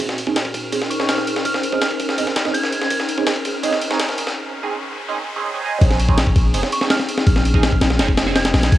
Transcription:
Already playing: C4 C#4 D#4 G#4
0.00 C#4 D#4 G#4 A#4 C5 F6, riser
0.09 snare
0.18 ride
0.27 C4 C#4 D#4 G#4, kick
0.36 snare, ride
0.45 kick
0.54 kick, ride
0.72 C4 C#4 D#4 G#4, ride
0.82 snare
0.90 C#6, ride
1.00 C4 C#4 D#4 G#4 C#6, snare
1.09 F6, snare, ride
1.18 snare
1.27 ride
1.36 snare
1.45 F6, kick, ride
1.54 snare
1.63 ride
1.72 C4 C#4 D#4 G#4, kick
1.82 snare, ride
1.91 kick
2.00 kick, ride
2.09 snare
2.18 C4 C#4 D#4 G#4, ride
2.27 snare
2.36 snare, ride
2.45 C4 C#4 D#4 G#4, snare
2.54 G#6, ride
2.63 snare
2.72 ride
2.81 snare
2.90 kick, ride
3.00 snare
3.09 ride
3.18 C4 C#4 D#4 G#4, kick
3.27 snare, ride
3.36 kick
3.45 kick, ride
3.63 C4 C#4 D#4 G#4, ride
3.72 snare
3.81 ride
3.90 C4 C#4 D#4 G#4, snare
3.99 snare, ride
4.09 snare
4.18 ride
4.27 snare
4.63 C4 C#4 D#4 G#4
5.08 C4 C#4 D#4 G#4
5.36 C4 C#4 D#4 G#4
5.54 C4 C#4 D#4 G#4
5.63 C4 C#4 D#4 G#4
5.81 A#1 C4 C#4 D#4 G#4, kick, ride
5.91 snare
6.00 ride
6.09 C4 C#4 D#4 G#4, kick
6.18 snare, ride
6.27 kick
6.36 A#1, kick, ride
6.54 F1 C4 C#4 D#4 G#4, ride
6.63 snare
6.72 C#6, ride
6.81 C4 C#4 D#4 G#4, snare
6.90 F6, snare, ride
6.99 snare
7.09 ride
7.18 snare
7.27 A#1 F6, kick, ride
7.36 snare
7.45 ride
7.54 C4 C#4 D#4 G#4, kick
7.63 snare, ride
7.72 kick
7.81 A#1, snare, ride
7.90 snare
7.99 F1 C4 C#4 D#4 G#4, snare, ride
8.08 kick
8.17 snare, ride
8.27 C4 C#4 D#4 G#4, snare
8.36 G#6, snare, ride
8.45 snare, ride
8.54 A#1, snare, ride
8.63 snare, ride
8.72 A#1 A#4, kick, ride

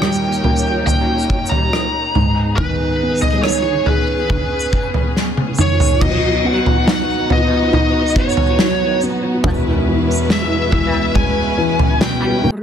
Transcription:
Already playing: D#2 A#2 D#3 A#3 C#4 D#4 G4 C#5 G5
0.02 G3, cross-stick
0.44 A#3, floor tom
0.87 G5, floor tom
1.30 kick
1.49 A#5, floor tom
1.73 cross-stick
2.15 G#2 B3 G#4, floor tom
2.57 D#3 B4, kick, floor tom
3.03 B3
3.22 D#5, floor tom
3.43 D#4 C#5, cross-stick
3.86 C#4 G#4 B4, floor tom
4.30 kick, floor tom
4.73 kick
4.94 floor tom
5.16 snare
5.37 high tom
5.59 D#3 C#5, mid tom
5.80 floor tom
6.01 B1 B2 B3 D#4 F#4 D#5, kick, floor tom, crash
6.44 B3 F#5
6.66 floor tom
6.87 D#4 F#5, snare
7.30 B3 D#5, floor tom
7.73 D#4 D#5, floor tom
8.16 B3 C#5, kick
8.37 floor tom
8.59 F#3, snare
9.03 B3
9.44 E1 E2 G#3 C#4 E4 B4, kick, floor tom
9.89 E3
10.30 G#3 E5, snare
10.72 E3 E5, kick, floor tom
11.15 G#3 G#5, kick, floor tom
11.58 E3
11.79 floor tom
12.01 B2 G5, snare
12.43 D#1 D#2 G3 A#3 D#4 A#4

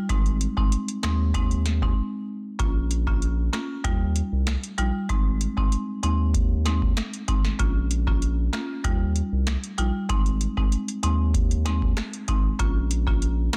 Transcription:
0.09 G#1 G#3 C4 D#4, kick, closed hi-hat
0.26 closed hi-hat
0.41 closed hi-hat
0.57 G#1 G#3 C4 D#4, kick
0.72 closed hi-hat
0.88 closed hi-hat
1.03 D#2 G#3 C4 D#4, finger snap, snare, closed hi-hat
1.34 G#3 C4 D#4, kick, closed hi-hat
1.51 closed hi-hat
1.66 snare, closed hi-hat
1.82 G#3 C4 D#4, kick
2.59 A#1 A#3 C#4 F4, kick, closed hi-hat
2.91 closed hi-hat
3.07 A#3 C#4 F4, kick
3.22 closed hi-hat
3.53 A#3 C#4 F4, finger snap, snare, closed hi-hat
3.84 D#2 G3 D#4 F4, kick, closed hi-hat
4.16 closed hi-hat
4.32 C2
4.47 finger snap, snare, closed hi-hat
4.64 closed hi-hat
4.78 A#1 G3 D#4 F4, closed hi-hat
5.09 G#1 G#3 C4 D#4, kick, closed hi-hat
5.41 closed hi-hat
5.57 G#1 G#3 C4 D#4, kick
5.72 closed hi-hat
6.03 D#2 G#3 C4 D#4, closed hi-hat
6.34 kick, closed hi-hat
6.65 G#3 C4 D#4, snare, closed hi-hat
6.82 kick
6.97 finger snap, snare, closed hi-hat
7.13 closed hi-hat
7.28 G#1 G#3 C4 D#4, kick, closed hi-hat
7.45 snare
7.59 A#1 A#3 C#4 F4, kick, closed hi-hat
7.91 closed hi-hat
8.07 A#3 C#4 F4, kick
8.22 closed hi-hat
8.53 A#3 C#4 F4, finger snap, snare, closed hi-hat
8.84 D#2 G3 D#4 F4, kick, closed hi-hat
9.16 closed hi-hat
9.32 C2
9.47 finger snap, snare, closed hi-hat
9.64 closed hi-hat
9.78 A#1 G3 D#4 F4, closed hi-hat
10.09 G#1 G#3 C4 D#4, kick, closed hi-hat
10.26 closed hi-hat
10.41 closed hi-hat
10.57 G#1 G#3 C4 D#4, kick
10.72 closed hi-hat
10.88 closed hi-hat
11.03 D#2 G#3 C4 D#4, closed hi-hat
11.34 kick, closed hi-hat
11.51 closed hi-hat
11.65 G#3 C4 D#4, snare, closed hi-hat
11.82 kick
11.97 finger snap, cross-stick, snare, closed hi-hat
12.13 closed hi-hat
12.28 G#1 G#3 C4 D#4, kick, closed hi-hat
12.59 A#1 A#3 C#4 F4, kick, closed hi-hat
12.91 closed hi-hat
13.07 A#3 C#4 F4, kick
13.22 closed hi-hat
13.53 A#3 C#4, closed hi-hat

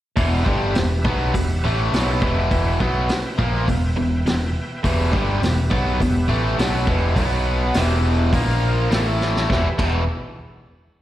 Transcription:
0.16 E1 E2 B2 E3 G#4 C5 F5, kick, open hi-hat
0.36 G4 B4 E5
0.45 G1 G2 D3 G3, kick
0.75 E1 E2 B2, snare, open hi-hat
1.05 B1 B2 F#3 B3, kick
1.34 E1 E2 B2, kick, open hi-hat
1.64 A1 A2 E3 A3
1.92 B1 B2 F#3 B3, snare, open hi-hat
2.22 E1 E2 B2 E3, kick
2.51 B4 E5 G5, kick, open hi-hat
2.80 B1 B2 F#3 B3, kick
3.09 muted overdriven electric guitar stroke, muted picked electric bass stroke, snare, open hi-hat
3.38 A#1 A#2 F3 A#3, kick
3.67 E1 E2 B2, kick, open hi-hat
3.97 E1 E2 B2
4.26 E1 E2 B2, snare, open hi-hat
4.84 E1 E2 B2 E3 G4 B4 E5, kick, open hi-hat
5.12 G1 G2 D3 G3, kick
5.41 E1 E2 B2, snare, open hi-hat
5.70 B1 B2 F#3 B3, kick
6.00 E1 E2 B2, kick, open hi-hat
6.28 A1 A2 E3 A3
6.58 B1 B2 F#3 B3, snare, open hi-hat
6.87 E1 E2 B2 E3, kick
7.16 B1 B2 F#3 B3 F#4 B4 F#5, kick, open hi-hat
7.74 E1 E2 B2 E3 G4 B4 E5, snare, open hi-hat
8.33 A#1 A#2 F3 A#3 F4 A#4 F5, kick, open hi-hat
8.90 A1 A2 E3 A3 E4 A4 E5, snare, open hi-hat
9.21 snare
9.36 snare
9.49 E1 E2 B2 E3 G4 B4 E5, kick, snare
9.78 E1 E2 B2 E3, kick, crash

